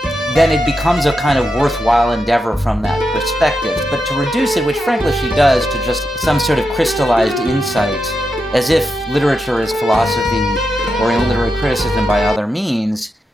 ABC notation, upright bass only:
X:1
M:4/4
L:1/8
Q:1/4=97
K:none
V:1 name="Upright bass" clef=bass
G,,, G,,,3 G,,,4 | G,,, G,,,3 G,,,4 | G,,, G,,,3 G,,,4 | G,,, G,,,3 G,,,4 |
G,,, G,,,3 G,,,2 G,,,2 |]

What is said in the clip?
then it becomes a kind of worthwhile endeavor from that perspective. But to reduce it, which frankly she does, to just some sort of crystallized insight, as if literature is philosophy or in literary criticism by other means,